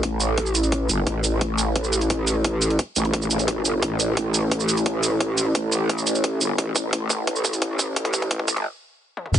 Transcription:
0.03 0.88 A1 medium
0.03 kick loud
0.03 closed hi-hat loud
0.20 closed hi-hat medium
0.20 shaker medium
0.38 kick medium
0.38 closed hi-hat medium
0.46 shaker soft
0.55 closed hi-hat medium
0.55 shaker medium
0.64 closed hi-hat soft
0.64 shaker soft
0.72 kick loud
0.72 closed hi-hat medium
0.89 1.05 G1 medium
0.89 closed hi-hat medium
0.89 shaker medium
1.07 1.40 A1 loud
1.07 kick loud
1.07 closed hi-hat medium
1.24 closed hi-hat medium
1.24 shaker medium
1.41 2.78 A1 loud
1.41 kick loud
1.41 closed hi-hat medium
1.58 closed hi-hat medium
1.58 shaker medium
1.76 kick medium
1.76 closed hi-hat medium
1.84 shaker soft
1.93 closed hi-hat medium
1.93 shaker medium
2.01 closed hi-hat soft
2.01 shaker soft
2.10 kick loud
2.10 closed hi-hat medium
2.27 closed hi-hat medium
2.27 shaker medium
2.44 kick loud
2.44 closed hi-hat medium
2.62 closed hi-hat medium
2.62 shaker medium
2.70 closed hi-hat soft
2.79 kick loud
2.79 closed hi-hat medium
2.96 3.56 A1 loud
2.96 closed hi-hat medium
2.96 shaker medium
3.05 closed hi-hat soft
3.13 kick medium
3.13 closed hi-hat medium
3.22 shaker soft
3.31 closed hi-hat medium
3.31 shaker medium
3.39 closed hi-hat soft
3.39 shaker soft
3.48 kick medium
3.48 closed hi-hat medium
3.56 3.81 G#1 loud
3.65 closed hi-hat medium
3.65 shaker medium
3.82 4.16 A1 loud
3.82 kick loud
3.82 closed hi-hat medium
4.00 closed hi-hat medium
4.00 shaker medium
4.17 5.54 A1 medium
4.17 kick loud
4.17 closed hi-hat medium
4.34 closed hi-hat medium
4.34 shaker medium
4.51 kick loud
4.51 closed hi-hat medium
4.60 shaker soft
4.69 closed hi-hat medium
4.69 shaker medium
4.77 closed hi-hat soft
4.77 shaker soft
4.86 kick loud
4.86 closed hi-hat medium
5.03 closed hi-hat medium
5.03 shaker medium
5.20 kick loud
5.20 closed hi-hat medium
5.38 closed hi-hat medium
5.38 shaker medium
5.55 6.40 A1 loud
5.55 kick loud
5.55 closed hi-hat loud
5.72 closed hi-hat medium
5.72 shaker medium
5.89 kick loud
5.89 closed hi-hat medium
5.98 shaker soft
6.07 closed hi-hat medium
6.07 shaker medium
6.15 closed hi-hat soft
6.15 shaker soft
6.24 kick loud
6.24 closed hi-hat loud
6.41 6.57 G1 loud
6.41 closed hi-hat medium
6.41 shaker medium
6.58 6.91 A1 loud
6.58 kick loud
6.58 closed hi-hat loud
6.76 kick loud
6.76 closed hi-hat medium
6.76 shaker medium
6.93 8.29 A1 loud
6.93 kick loud
6.93 closed hi-hat loud
7.10 kick loud
7.10 closed hi-hat medium
7.10 shaker medium
7.27 kick loud
7.27 closed hi-hat medium
7.36 shaker soft
7.45 kick loud
7.45 closed hi-hat medium
7.45 shaker medium
7.53 closed hi-hat soft
7.53 shaker soft
7.62 kick loud
7.62 closed hi-hat loud
7.79 kick loud
7.79 closed hi-hat medium
7.79 shaker medium
7.96 kick loud
7.96 closed hi-hat loud
8.05 kick medium
8.05 closed hi-hat soft
8.14 kick loud
8.14 closed hi-hat medium
8.14 shaker medium
8.22 kick medium
8.22 closed hi-hat soft
8.31 8.65 A1 medium
8.31 kick loud
8.31 closed hi-hat loud
8.39 kick medium
8.48 kick loud
8.48 closed hi-hat medium
8.48 shaker medium
8.57 kick medium
8.57 closed hi-hat soft
9.17 high tom medium
9.26 mid tom medium
9.34 9.39 A1 loud
9.34 kick loud
9.34 closed hi-hat loud
9.34 crash loud
9.34 shaker medium

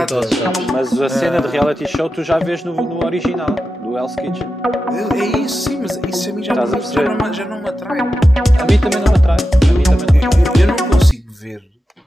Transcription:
0.08 closed hi-hat medium
0.08 maracas medium
0.22 percussion blips medium
0.22 maracas soft
0.32 snare loud
0.32 maracas soft
0.46 0.49 F#3 medium
0.54 0.60 F#3 medium
0.54 closed hi-hat medium
0.54 maracas medium
0.68 0.71 D4 medium
0.68 percussion blips soft
0.68 maracas soft
0.78 11.11 B3 medium
0.78 8.23 F#4 medium
0.92 0.95 B3 loud
1.00 1.10 B1 loud
1.00 11.11 C#5 medium
1.15 1.20 B3 medium
1.25 11.11 F#4 medium
1.25 percussion blips medium
1.39 1.41 B3 medium
1.39 percussion blips medium
1.48 1.51 F#4 medium
1.62 1.68 B1 loud
1.62 1.65 A3 medium
1.62 percussion blips medium
1.85 1.91 B1 medium
1.85 percussion blips medium
1.95 percussion blips soft
1.95 percussion blips medium
2.08 2.14 B1 loud
2.32 2.38 B1 medium
2.32 percussion blips medium
2.41 2.50 B1 medium
2.41 2.44 F#3 medium
2.41 percussion blips medium
2.78 2.82 B3 loud
2.87 2.96 B1 medium
3.01 3.06 B3 medium
3.01 percussion blips medium
3.25 3.27 B3 medium
3.25 percussion blips medium
3.34 3.37 F#4 medium
3.48 3.54 B1 loud
3.48 3.51 A3 medium
3.48 percussion blips medium
3.57 percussion blips medium
3.71 3.77 F#1 medium
3.81 3.89 B1 medium
3.94 4.00 B1 medium
4.18 4.24 A1 medium
4.18 percussion blips medium
4.27 4.36 B1 medium
4.27 4.30 F#3 medium
4.41 4.47 B1 medium
4.41 percussion blips medium
4.64 4.68 B3 loud
4.74 4.83 B1 loud
4.74 percussion blips medium
4.88 4.93 B3 medium
5.11 5.13 B3 medium
5.11 percussion blips medium
5.20 5.23 F#4 medium
5.34 5.40 B1 loud
5.34 5.37 A3 medium
5.34 percussion blips medium
5.57 5.63 B1 medium
5.67 percussion blips soft
5.67 percussion blips medium
5.81 5.87 B1 loud
5.90 percussion blips medium
6.04 6.10 B1 medium
6.04 percussion blips medium
6.13 6.22 B1 medium
6.13 6.16 F#3 medium
6.50 6.54 B3 loud
6.50 percussion blips medium
6.60 6.69 B1 medium
6.73 6.79 B3 medium
6.73 percussion blips medium
6.97 6.99 B3 medium
6.97 percussion blips medium
7.06 7.09 F#4 medium
7.06 percussion blips medium
7.20 7.26 B1 loud
7.20 7.23 A3 medium
7.20 percussion blips medium
7.43 7.49 F#1 medium
7.53 7.62 B1 medium
7.66 7.72 B1 medium
7.66 percussion blips medium
7.90 7.95 D4 medium
7.99 8.08 B1 medium
7.99 8.07 B3 loud
8.13 8.19 B1 medium
8.13 percussion blips medium
8.22 kick loud
8.22 maracas soft
8.36 8.40 B3 loud
8.36 percussion blips medium
8.46 8.55 B1 loud
8.46 kick medium
8.46 closed hi-hat medium
8.46 maracas loud
8.59 8.65 B3 medium
8.59 maracas soft
8.69 kick loud
8.69 snare loud
8.69 maracas soft
8.83 8.85 B3 medium
8.83 percussion blips medium
8.92 8.95 F#4 medium
8.92 closed hi-hat loud
8.92 percussion blips medium
8.92 maracas loud
9.06 9.12 B1 loud
9.06 9.09 A3 medium
9.06 percussion blips medium
9.06 maracas medium
9.15 kick loud
9.15 maracas soft
9.29 9.35 B1 medium
9.39 closed hi-hat medium
9.39 percussion blips medium
9.39 percussion blips loud
9.39 maracas medium
9.52 9.59 B1 loud
9.52 percussion blips medium
9.52 maracas medium
9.62 kick loud
9.62 snare loud
9.62 maracas soft
9.76 9.82 B1 medium
9.76 percussion blips medium
9.85 9.94 B1 medium
9.85 9.88 F#3 medium
9.85 closed hi-hat medium
9.85 maracas loud
9.99 maracas soft
10.08 kick loud
10.08 percussion blips medium
10.08 maracas soft
10.22 10.26 B3 loud
10.32 10.41 B1 loud
10.32 kick medium
10.32 closed hi-hat loud
10.32 maracas loud
10.45 10.51 B3 medium
10.45 percussion blips medium
10.45 maracas medium
10.55 kick loud
10.55 snare loud
10.55 maracas soft
10.69 10.71 B3 medium
10.69 percussion blips medium
10.69 percussion blips loud
10.78 10.81 F#4 medium
10.78 closed hi-hat loud
10.78 maracas medium
10.92 10.98 B1 loud
10.92 10.95 A3 medium
10.92 percussion blips medium
10.92 maracas medium
11.01 kick loud
11.01 maracas soft

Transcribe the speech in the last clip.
talentosos, sabes? Mas a cena de Ah. reality show tu já vês no, no original, do Hell's Kitchen. É é isso, sim, mas isso a mim já, Estás não, a me- já, não, me- já não me atrai. A mim também não me atrai. A Eu, mim também não me atrai. eu- eu não consigo ver